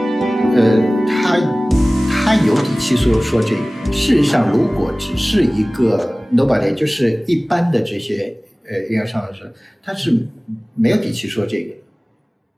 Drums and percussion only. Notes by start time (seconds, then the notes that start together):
1.71 kick, closed hi-hat
2.56 clap, closed hi-hat
2.99 kick, closed hi-hat
3.14 closed hi-hat
3.28 closed hi-hat
3.42 closed hi-hat
3.85 kick, closed hi-hat
4.28 clap, closed hi-hat
5.14 kick
6.01 clap
6.42 kick
7.28 kick
7.73 clap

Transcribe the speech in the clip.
呃，他他有底气说说这个。事实上，如果只是一个 nobody，就是一般的这些 呃音乐商来说，他是没有底气说这个。